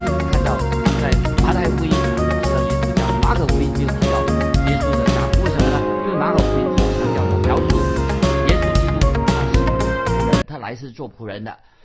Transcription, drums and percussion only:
0.07 closed hi-hat medium
0.20 closed hi-hat soft
0.33 kick medium
0.33 closed hi-hat medium
0.47 closed hi-hat medium
0.59 closed hi-hat medium
0.73 closed hi-hat medium
0.86 snare loud
0.99 closed hi-hat soft
1.12 kick medium
1.12 closed hi-hat medium
1.26 closed hi-hat medium
1.38 kick loud
1.38 closed hi-hat medium
1.52 closed hi-hat medium
1.65 closed hi-hat medium
1.78 closed hi-hat medium
1.91 snare loud
2.04 closed hi-hat medium
2.17 closed hi-hat medium
2.31 closed hi-hat soft
2.44 closed hi-hat medium
2.57 closed hi-hat medium
2.70 closed hi-hat medium
2.83 closed hi-hat soft
2.97 snare loud
3.10 closed hi-hat soft
3.23 kick medium
3.23 closed hi-hat medium
3.36 closed hi-hat medium
3.49 kick medium
3.49 closed hi-hat medium
3.62 closed hi-hat medium
3.75 closed hi-hat medium
3.89 closed hi-hat medium
4.02 snare loud
4.15 closed hi-hat medium
4.28 closed hi-hat medium
4.41 closed hi-hat soft
4.54 kick medium
4.54 closed hi-hat medium
4.68 closed hi-hat medium
4.81 closed hi-hat medium
4.94 closed hi-hat soft
5.07 snare loud
5.20 closed hi-hat soft
5.33 kick loud
5.33 closed hi-hat medium
5.47 closed hi-hat medium
5.60 kick loud
5.60 snare loud
5.60 crash medium
6.38 kick loud
6.38 snare loud
6.78 kick loud
6.78 snare loud
6.78 crash medium
7.04 mid tom medium
7.18 mid tom medium
7.31 mid tom medium
7.44 floor tom loud
7.57 floor tom medium
7.70 kick loud
7.70 crash medium
7.96 closed hi-hat medium
8.10 closed hi-hat medium
8.22 snare loud
8.22 closed hi-hat medium
8.22 tambourine medium
8.49 kick loud
8.49 closed hi-hat medium
8.62 closed hi-hat soft
8.75 kick medium
8.75 closed hi-hat medium
9.01 kick medium
9.01 closed hi-hat medium
9.28 snare loud
9.28 closed hi-hat loud
9.28 tambourine medium
9.54 kick loud
9.54 closed hi-hat medium
9.80 closed hi-hat medium
10.07 closed hi-hat medium
10.20 closed hi-hat medium
10.33 snare loud
10.33 closed hi-hat medium
10.33 tambourine medium

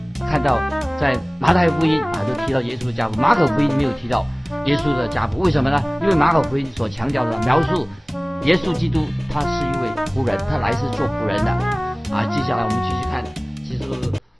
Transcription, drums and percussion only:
0.15 hi-hat pedal medium
0.15 ride medium
0.35 ride soft
0.48 ride medium
0.69 snare soft
0.81 hi-hat pedal medium
0.81 ride medium
1.02 kick medium
1.14 ride medium
1.47 hi-hat pedal medium
1.47 ride medium
1.68 snare soft
1.68 ride soft
1.81 ride medium
2.14 hi-hat pedal medium
2.14 ride medium
2.25 snare soft
2.35 snare soft
2.35 ride soft
2.48 ride medium
2.68 snare medium
2.81 hi-hat pedal medium
2.81 ride medium
3.01 ride medium
3.13 ride medium
3.34 ride soft
3.46 hi-hat pedal medium
3.58 snare medium
3.69 snare medium
3.79 kick medium
3.79 crash medium
4.12 hi-hat pedal medium
4.12 ride medium
4.45 ride medium
4.79 hi-hat pedal medium
4.79 ride medium
5.11 ride medium
5.32 kick medium
5.45 hi-hat pedal soft
5.45 ride medium
5.77 ride medium
6.11 hi-hat pedal medium
6.11 ride medium
6.31 ride medium
6.43 ride medium
6.64 snare soft
6.76 hi-hat pedal medium
6.76 ride medium
6.97 ride soft
7.09 ride medium
7.30 snare soft
7.42 hi-hat pedal medium
7.42 ride medium
7.63 kick medium
7.63 ride soft
7.76 ride medium
8.08 hi-hat pedal medium
8.08 ride medium
8.41 snare medium
8.52 snare medium
8.63 snare medium
8.74 snare medium
8.74 hi-hat pedal medium
8.95 kick medium
8.95 crash medium
9.18 snare soft
9.30 snare soft
9.40 hi-hat pedal medium
9.40 ride medium
9.61 ride soft
9.73 ride medium
9.85 snare soft
9.95 snare soft
10.06 hi-hat pedal medium
10.06 ride medium
10.27 snare soft
10.27 ride soft
10.39 ride medium
10.72 hi-hat pedal medium
10.72 ride medium
10.93 snare medium
10.93 ride medium
11.38 hi-hat pedal medium
11.38 ride medium
11.59 snare medium
11.71 ride medium
12.05 hi-hat pedal medium
12.05 ride medium
12.37 ride medium
12.70 snare soft
12.70 hi-hat pedal medium
12.70 ride medium
12.90 kick medium
12.90 ride medium
13.03 ride medium
13.24 snare soft
13.36 hi-hat pedal medium
13.36 ride medium
13.57 ride medium
13.80 snare medium
13.91 snare medium
14.02 hi-hat pedal medium
14.02 high tom medium
14.13 snare medium

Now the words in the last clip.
看到在马太福音啊都提到耶稣的家谱，马可福音没有提到。耶稣的家谱为什么呢？因为马可福音所强调的描述耶稣基督，他是一位仆人，他来是做仆人的。啊，接下来我们继续看启示录